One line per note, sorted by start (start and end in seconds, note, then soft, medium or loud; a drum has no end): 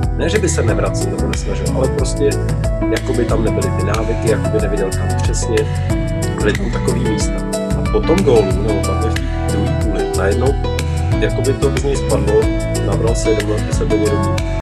0.00 0.68 E1 medium
0.00 0.66 B2 medium
0.00 0.68 E3 medium
0.00 0.69 A3 medium
0.00 0.19 B3 medium
0.00 0.70 D4 loud
0.00 3.25 E4 medium
0.00 3.25 B4 medium
0.00 0.66 F#5 medium
0.00 0.66 G5 medium
0.00 kick loud
0.00 shaker soft
0.20 0.34 B4 medium
0.36 finger snap medium
0.36 low conga medium
0.36 shaker medium
0.53 shaker soft
0.66 1.08 A1 medium
0.66 1.61 B2 medium
0.66 1.62 E3 medium
0.66 1.63 A3 medium
0.66 3.27 A3 medium
0.66 1.63 C#4 loud
0.66 0.99 E4 medium
0.66 5.86 C#5 medium
0.66 kick medium
0.66 shaker soft
0.86 shaker soft
1.01 1.11 F#4 medium
1.01 shaker medium
1.18 1.90 C#2 medium
1.18 1.49 B3 medium
1.18 shaker soft
1.33 finger snap medium
1.33 kick loud
1.33 shaker soft
1.51 1.65 B4 medium
1.64 3.24 B2 medium
1.64 3.25 E3 medium
1.64 3.26 A3 medium
1.64 shaker medium
1.68 3.26 C#4 loud
1.84 1.98 A4 medium
1.84 shaker soft
1.99 3.20 A1 medium
1.99 2.30 E4 medium
1.99 kick loud
1.99 shaker soft
2.16 shaker soft
2.31 2.41 F#4 medium
2.31 shaker medium
2.49 low conga medium
2.49 shaker soft
2.64 2.80 E5 medium
2.64 kick loud
2.64 shaker soft
2.81 2.96 E4 medium
2.97 finger snap medium
2.97 shaker medium
3.14 3.29 B3 medium
3.14 shaker soft
3.27 4.67 F#1 medium
3.27 4.22 B2 medium
3.27 4.23 E3 medium
3.27 4.24 A3 medium
3.27 4.24 C#4 medium
3.27 5.87 F#4 medium
3.27 5.87 F#5 medium
3.27 5.87 A5 medium
3.27 kick loud
3.27 shaker soft
3.47 3.60 E4 medium
3.47 shaker soft
3.62 3.93 C#5 medium
3.62 shaker medium
3.79 shaker soft
3.94 4.26 E4 medium
3.94 finger snap medium
3.94 kick loud
3.94 shaker soft
4.25 5.85 B2 medium
4.25 5.86 E3 medium
4.25 5.87 A3 medium
4.25 4.44 B4 medium
4.25 shaker medium
4.29 5.87 C#4 medium
4.44 4.75 E5 medium
4.44 low conga medium
4.44 shaker soft
4.59 kick loud
4.59 shaker soft
4.77 5.08 F#4 loud
4.77 shaker soft
4.92 5.90 F#1 medium
4.92 shaker medium
5.10 5.41 B3 medium
5.10 shaker soft
5.25 kick loud
5.25 shaker soft
5.42 5.56 B4 medium
5.57 5.74 B4 medium
5.57 finger snap medium
5.57 low conga medium
5.57 shaker medium
5.75 shaker soft
5.88 6.30 G1 medium
5.88 6.83 B2 medium
5.88 6.84 E3 medium
5.88 8.48 G3 medium
5.88 6.85 A3 medium
5.88 8.48 D4 medium
5.88 6.21 E4 medium
5.88 8.48 A4 medium
5.88 8.48 B4 medium
5.88 kick medium
5.88 shaker soft
5.92 6.85 D4 loud
6.08 shaker soft
6.23 6.33 F#4 medium
6.23 shaker medium
6.40 7.12 B1 medium
6.40 6.71 B3 medium
6.40 shaker soft
6.55 finger snap medium
6.55 kick loud
6.55 shaker soft
6.73 6.87 B4 medium
6.86 8.14 B2 medium
6.86 8.15 E3 medium
6.86 8.16 A3 medium
6.86 shaker medium
6.90 8.16 D4 medium
7.05 7.20 A4 medium
7.05 low conga medium
7.05 shaker soft
7.20 7.36 E4 medium
7.20 kick loud
7.20 shaker soft
7.38 shaker soft
7.53 7.63 E5 medium
7.53 shaker medium
7.70 8.18 B1 medium
7.70 low conga medium
7.70 shaker soft
7.86 7.96 D5 medium
7.86 kick loud
7.86 shaker soft
8.03 8.17 D4 medium
8.17 8.40 A1 medium
8.17 8.47 B2 medium
8.17 8.47 E3 medium
8.17 8.47 A3 medium
8.17 8.48 D4 loud
8.17 finger snap medium
8.17 shaker medium
8.36 8.49 E5 medium
8.36 shaker soft
8.49 9.88 E1 loud
8.49 9.44 B2 medium
8.49 9.45 E3 medium
8.49 9.45 A3 medium
8.49 9.46 D4 medium
8.49 13.69 E4 medium
8.49 11.09 B4 medium
8.49 11.09 F#5 medium
8.49 11.09 G5 medium
8.49 kick loud
8.49 shaker soft
8.68 8.82 E4 medium
8.68 shaker soft
8.83 9.15 D5 medium
8.83 shaker medium
9.01 shaker soft
9.16 9.47 E4 medium
9.16 finger snap medium
9.16 kick loud
9.16 shaker soft
9.47 11.07 B2 medium
9.47 11.08 E3 medium
9.47 11.08 A3 medium
9.47 11.09 D4 medium
9.47 9.65 B4 medium
9.47 shaker medium
9.66 9.97 E5 medium
9.66 low conga medium
9.66 shaker soft
9.81 kick loud
9.81 shaker soft
9.99 10.30 G4 loud
9.99 shaker soft
10.14 11.12 E1 loud
10.14 shaker medium
10.31 10.62 B3 medium
10.31 shaker soft
10.46 kick loud
10.46 shaker soft
10.64 10.78 B4 medium
10.79 10.96 B4 medium
10.79 finger snap medium
10.79 low conga medium
10.79 shaker medium
10.97 shaker soft
11.10 11.52 A1 medium
11.10 12.05 B2 medium
11.10 12.06 E3 medium
11.10 13.70 A3 medium
11.10 12.06 A3 medium
11.10 12.07 C#4 medium
11.10 11.43 E4 medium
11.10 13.70 B4 medium
11.10 14.60 C#5 medium
11.10 kick medium
11.10 shaker soft
11.30 shaker soft
11.45 11.54 F#4 medium
11.45 shaker medium
11.62 12.33 C#2 loud
11.62 11.93 B3 medium
11.62 shaker soft
11.77 finger snap medium
11.77 kick loud
11.77 shaker soft
11.95 12.09 B4 medium
12.08 13.68 B2 medium
12.08 13.69 E3 medium
12.08 13.69 A3 medium
12.08 shaker medium
12.12 13.70 C#4 loud
12.27 12.42 A4 medium
12.27 shaker soft
12.42 13.64 A1 medium
12.42 12.74 E4 medium
12.42 kick loud
12.42 shaker soft
12.60 shaker soft
12.75 12.85 F#4 medium
12.75 shaker medium
12.92 low conga medium
12.92 shaker soft
13.07 13.23 E5 medium
13.07 kick loud
13.07 shaker soft
13.25 13.39 E4 loud
13.40 finger snap medium
13.40 shaker medium
13.58 13.73 B3 medium
13.58 shaker soft
13.71 14.60 F#1 medium
13.71 14.60 B2 medium
13.71 14.60 E3 medium
13.71 14.60 A3 medium
13.71 14.60 C#4 loud
13.71 14.60 F#4 medium
13.71 14.60 F#5 medium
13.71 14.60 A5 medium
13.71 kick medium
13.71 shaker soft
13.90 14.04 E4 loud
13.90 shaker soft
14.06 14.37 C#5 medium
14.06 shaker medium
14.23 shaker soft
14.38 14.60 E4 medium
14.38 finger snap medium
14.38 kick medium
14.38 shaker soft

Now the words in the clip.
ne, že by se nevracel nebo nesnažil, ale prostě jakoby tam nebyly ty návyky, jakoby nevěděl kam přesně, byly tam takový místa. A po tom gólu, nebo hlavně v té druhé půli, najednou jakoby to z něj spadlo, nabral se sebevědomí